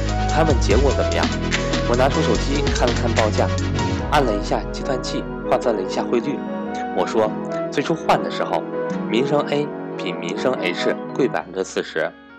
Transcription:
Already playing: analog synth bass G#1, analog synth pad B2 F#4 A#4, supersaw synth G#3 B3 D#4 F#4 A#4
0.09 synth arpeggio sound D#5, soft synth lead F#5, closed hi-hat
0.20 synth arpeggio sound G#4
0.29 synth arpeggio sound A#4, closed hi-hat
0.41 synth arpeggio sound B4
0.50 analog synth bass G#1, supersaw synth G#3 B3 D#4 F#4 A#4, synth arpeggio sound D#4, synth pluck A#5, kick, closed hi-hat
0.70 analog synth bass E1, analog synth pad G#3, supersaw synth G#3 D#4 E4 F#4 B4, synth arpeggio sound D#5, synth pluck B5, kick, closed hi-hat, crash
0.82 synth arpeggio sound F#4
0.91 synth arpeggio sound G#4, soft synth lead E5, closed hi-hat
1.02 synth arpeggio sound B4
1.11 synth arpeggio sound D#4, closed hi-hat
1.23 snare
1.32 synth arpeggio sound D#5, closed hi-hat
1.43 synth arpeggio sound F#4
1.53 synth arpeggio sound G#4, soft synth lead C#5, clap, closed hi-hat, crash
1.64 synth arpeggio sound B4
1.73 synth arpeggio sound D#4, soft synth lead C#5, snare, closed hi-hat
1.94 synth arpeggio sound D#5, closed hi-hat
2.05 synth arpeggio sound F#4
2.14 analog synth bass E2, supersaw synth G#3 D#4 E4 F#4 B4, synth arpeggio sound G#4, soft synth lead B4, synth pluck B5, closed hi-hat
2.25 synth arpeggio sound B4
2.35 analog synth bass F#1, analog synth pad E3 A#3 G#4, supersaw synth G#3 C#4 E4 F#4 A#4, synth arpeggio sound C#4, synth pluck A#5, closed hi-hat, crash
2.55 soft synth lead G#4, synth arpeggio sound C#5, closed hi-hat
2.67 synth arpeggio sound F#4, kick, snare
2.76 synth arpeggio sound G#4, soft synth lead A#4, closed hi-hat
2.87 synth arpeggio sound A#4, snare
2.97 synth arpeggio sound C#4, closed hi-hat
3.17 synth arpeggio sound C#5, clap, closed hi-hat, crash
3.29 synth arpeggio sound F#4
3.38 synth arpeggio sound G#4, soft synth lead C#5, closed hi-hat
3.49 synth arpeggio sound A#4, soft synth lead C#5
3.58 synth arpeggio sound C#4, closed hi-hat
3.69 high tom
3.79 analog synth bass F#2, supersaw synth G#3 C#4 E4 F#4 A#4, synth arpeggio sound C#5, synth pluck A#5, closed hi-hat, mid tom
3.90 synth arpeggio sound F#4, mid tom
3.97 synth keys B2 B3 D#4 G#4 C#5, analog synth pad D#3 B3 G#4, supersaw synth G#3 B3 D#4 F#4 B4, impact
4.20 soft synth lead D#5
4.81 soft synth lead C#5
5.02 soft synth lead C#5
5.42 supersaw synth G#3 B3 D#4 F#4 B4, soft synth lead B4
5.62 analog synth pad F#3 G#4 A#5, synth keys G#3 B3 D#4 F#4 A#4, supersaw synth G#3 B3 D#4 F#4 A#4, soft synth lead G#4
5.75 soft synth lead G#4
5.84 soft synth lead B4
5.95 soft synth lead B4
6.45 soft synth lead C#5
6.66 soft synth lead F#5
7.07 supersaw synth G#3 B3 D#4 F#4 A#4
7.26 synth keys E3 B3 F#4 G#4 D#5, analog synth pad E3 F#4 D#5, supersaw synth G#3 D#4 E4 F#4 B4
7.48 soft synth lead E5
8.10 soft synth lead C#5
8.31 soft synth lead C#5
8.72 supersaw synth G#3 D#4 E4 F#4 B4, soft synth lead B4
8.90 synth keys F#3 C#4 E4 G#4, supersaw synth G#3 C#4 E4 F#4 A#4, analog synth pad A#3
8.94 synth keys A#4
9.13 soft synth lead G#4
9.34 soft synth lead A#4
9.95 soft synth lead C#5
10.07 soft synth lead C#5
10.36 supersaw synth G#3 C#4 E4 F#4 A#4
10.57 analog synth pad D#3 B3, supersaw synth G#3 B3 D#4 F#4 B4, synth arpeggio sound D#4
10.77 soft synth lead D#5, synth arpeggio sound F#5
10.89 synth arpeggio sound G#4
10.98 synth arpeggio sound B4
11.09 synth arpeggio sound D#5
11.19 synth arpeggio sound D#4

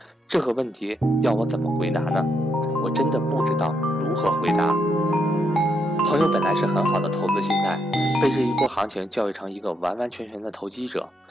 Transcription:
1.01 synth keys C3 A#3 D#4, analog synth pad D#3 A#3 G4 C5, synth bell G5
1.24 synth bell A#5
1.68 synth bell G#5
2.11 synth bell G5
2.54 synth bell A#5
2.75 synth bell C6
2.97 synth bell A#5
3.40 synth bell C6
3.83 synth bell D6
4.26 synth bell C6
4.47 analog synth pad D#3 G#3 F4, synth keys F3 D#4 G#4, synth bell G#5
4.70 synth bell C6
5.13 synth bell A#5
5.56 synth bell G#5
5.99 synth bell C6
6.20 analog synth pad D3 G3 B4, synth keys G3 F4 B4, synth bell D6
6.42 synth bell B5
6.85 synth bell C6
7.29 synth bell B5
7.50 synth bell G5
7.93 synth keys C3 A#3 D#4, synth bell G5, closed hi-hat, crash
8.15 synth bell A#5
8.25 closed hi-hat
8.58 synth bell G#5

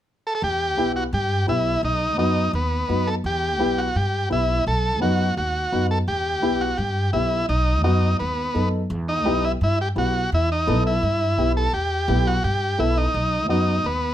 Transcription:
0.27 transistor combo organ A4
0.35 transistor combo organ A4
0.42 upright bass E2, transistor combo organ G4
0.77 upright bass B1, upright piano B3 E4 G4
0.96 transistor combo organ F#4
1.13 upright bass G2, transistor combo organ G4
1.47 upright bass B1, upright piano B3 E4 G4, transistor combo organ E4
1.83 upright bass B1, transistor combo organ D#4
2.17 upright bass F#2, upright piano B3 D#4 F#4, transistor combo organ D#4
2.53 upright bass D#2, transistor combo organ B3
2.88 upright bass F#2, upright piano B3 D#4 F#4
3.07 transistor combo organ A4
3.24 upright bass E2, transistor combo organ G4
3.59 upright bass B1, upright piano B3 E4 G4
3.78 transistor combo organ F#4
3.95 upright bass G2, transistor combo organ G4
4.30 upright bass B1, upright piano B3 E4 G4, transistor combo organ E4
4.67 upright bass B1, transistor combo organ A4
5.00 upright bass F#2, upright piano B3 D#4 F#4, transistor combo organ F#4
5.37 upright bass D#2, transistor combo organ F#4
5.72 upright bass F#2, upright piano B3 D#4 F#4
5.91 transistor combo organ A4
6.07 upright bass E2, transistor combo organ G4
6.42 upright bass B1, upright piano B3 E4 G4
6.61 transistor combo organ F#4
6.77 upright bass G2, transistor combo organ G4
7.13 upright bass B1, upright piano B3 E4 G4, transistor combo organ E4
7.49 upright bass B1, transistor combo organ D#4
7.83 upright bass F#2, upright piano B3 D#4 F#4, transistor combo organ D#4
8.19 upright bass D#2, transistor combo organ B3
8.54 upright bass F#2, upright piano B3 D#4 A4
8.90 upright bass E2
9.08 transistor combo organ D#4
9.25 upright bass B1, upright piano B3 E4 G4
9.45 transistor combo organ E4
9.61 upright bass G2, transistor combo organ E4
9.81 transistor combo organ G4
9.95 upright bass B1, upright piano B3 E4 G4, transistor combo organ F#4
10.32 upright bass E2, transistor combo organ E4
10.52 transistor combo organ D#4
10.67 upright bass B1, upright piano B3 E4 A4
10.87 transistor combo organ E4
11.03 upright bass G2
11.38 upright bass B1, upright piano B3 E4 G4
11.57 transistor combo organ A4
11.73 upright bass E2, transistor combo organ G4
12.08 upright bass B1, upright piano B3 E4 G4
12.27 transistor combo organ F#4
12.44 upright bass G2, transistor combo organ G4
12.78 upright bass B1, upright piano B3 E4 A4, transistor combo organ E4
12.98 transistor combo organ D#4
13.14 upright bass B1
13.48 upright bass F#2, upright piano B3 D#4 F#4, transistor combo organ D#4
13.84 upright bass D#2, transistor combo organ B3

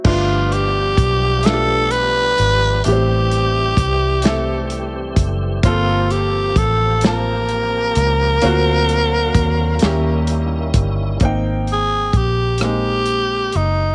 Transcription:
0.04 fingered electric bass G1, tonewheel organ F3 G3 B3 D4 G4, grand piano A3 B3 D4 F4, tenor saxophone F4, kick, crash
0.52 tenor saxophone G4, closed hi-hat
0.97 fingered electric bass B1, kick, closed hi-hat
1.43 grand piano A3 B3 D4, tenor saxophone A4, snare, closed hi-hat
1.47 grand piano F4
1.54 grand piano G4
1.91 tenor saxophone B4, closed hi-hat
2.38 fingered electric bass G#1, closed hi-hat
2.84 fingered electric bass A1, tonewheel organ E3 C4, grand piano A3 B3 E4, tenor saxophone G4, closed hi-hat
2.88 grand piano G4
2.92 grand piano C4
3.31 closed hi-hat
3.77 fingered electric bass C2, kick, closed hi-hat
4.22 grand piano A3 C4, snare, closed hi-hat
4.26 grand piano E4 A4
4.70 closed hi-hat
5.16 fingered electric bass F#1, kick, closed hi-hat
5.63 fingered electric bass G1, tonewheel organ F3 A#3, grand piano A#3 C4 F4 A4, tenor saxophone F4, kick, closed hi-hat
6.10 tenor saxophone G4, closed hi-hat
6.56 fingered electric bass A1, tenor saxophone A4, kick, closed hi-hat
7.01 grand piano A#3 C4, snare, closed hi-hat
7.06 grand piano F4 A5, tenor saxophone A#4
7.49 closed hi-hat
7.95 fingered electric bass C#2, closed hi-hat
8.42 fingered electric bass D2, tonewheel organ D3 F#3 C4 F5, grand piano A#3 C4 F4, closed hi-hat
8.46 grand piano F#4
8.89 closed hi-hat
9.34 fingered electric bass D#2, kick, closed hi-hat
9.79 tonewheel organ D#3 G3 C#4 E4, grand piano A#3 C#4, snare, closed hi-hat
9.83 fingered electric bass D#2, grand piano E4 G4
10.27 closed hi-hat
10.74 fingered electric bass G1, kick, closed hi-hat
11.20 fingered electric bass G#1, grand piano A#3 C4 D#4, kick, closed hi-hat
11.25 grand piano G5
11.67 closed hi-hat
11.72 tenor saxophone G#4
12.13 fingered electric bass A#1, kick, closed hi-hat
12.18 tenor saxophone G4
12.58 grand piano A#3 C4, cross-stick, closed hi-hat
12.63 grand piano G#3 D#4, tenor saxophone G4
13.06 closed hi-hat
13.52 fingered electric bass F#1, tenor saxophone D#4, closed hi-hat

